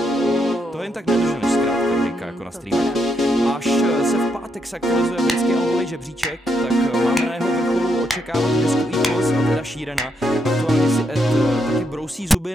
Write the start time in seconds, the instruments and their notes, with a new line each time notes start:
Already playing: analog polysynth A#3 C#4 F4 G#4
1.07 analog polysynth A#3 C#4 F4 G#4
1.43 analog polysynth A#3 C#4 F4 G#4
2.72 analog polysynth A#3 C#4 F4 G#4
2.95 analog polysynth A#3 C#4 F4 G#4
3.18 analog polysynth A#3 C#4 F4 G#4
3.65 analog polysynth A#3 C#4 F4 G#4
4.83 analog polysynth A#3 C4 F4 A#4
5.18 analog polysynth A#3 C4 F4 A#4
5.30 finger snap
6.23 finger snap
6.46 analog polysynth A#3 C4 F4 A#4
6.70 analog polysynth A#3 C4 F4 A#4
6.93 analog polysynth A#3 C4 F4 A#4
7.17 finger snap
7.40 analog polysynth A#3 C4 F4 A#4
8.11 finger snap
8.34 analog polysynth A#2 C#4 D#4 F#4 A#4
8.93 analog polysynth A#2 C#4 D#4 F#4 A#4
9.05 finger snap
9.98 finger snap
10.22 analog polysynth A#2 C#4 D#4 F#4 G#4
10.45 analog polysynth A#2 C#4 D#4 F#4 C5
10.68 analog polysynth A#2 C#4 D#4 F#4 A#4
11.15 analog polysynth A#2 C#4 D#4 F#4 C5